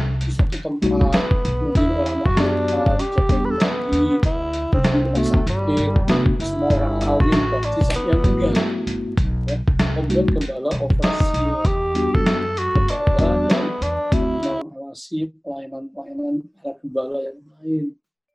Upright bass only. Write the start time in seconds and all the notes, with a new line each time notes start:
Already playing: C2
0.39 D#2
0.83 B1
1.45 B1
1.75 E2
2.25 F#2
2.86 G2
3.29 E2
3.91 E2
4.23 D2
4.73 C2
5.34 D2
5.47 G1
5.77 G1
6.08 F1
6.39 F#1
6.70 G1
7.20 A1
7.81 B1
8.24 G1
8.87 G1
9.17 B1
9.68 C2
10.28 D#2
10.72 B1
11.34 B1
11.65 E2
12.15 F#2
12.76 G2
13.19 E2
13.81 E2
14.12 D2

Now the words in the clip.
di satu tempat, mungkin orang melahirkan, jagain bayi, kunjungi rumah sakit, semua orang kawin, baptisan, yang enggak. Om John gembala overseer, gembala yang mengawasi pelayanan-pelayanan para gembala yang lain,